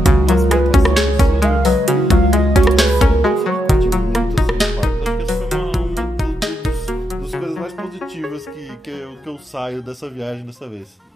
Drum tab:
HH |x-----x-----x-----x-----x-----x-----x-----o-----|x-----x-----x-----x-x-x-x-----x-----------------|x-----x-----x-----x-----x-----x-----x-----o-----|x-----x-----x-----x-----x-----x-----x-----x-----|
SD |------------r--------r--o-----------------------|---------------------r--o-----------------------|------------r--------r--o-----------------------|------------------------o-----------------------|
BD |o-----------------o-----------o-----------------|------o-----------o-----------o-----------------|o-----------------o-----------o-----------------|------o-----------o-----------o-----------------|

HH |------------------------------------------------|------------------------------------------------|
SD |------------------------------------------------|------------------------------------------------|
BD |------------------------------------------------|------------------------------------------------|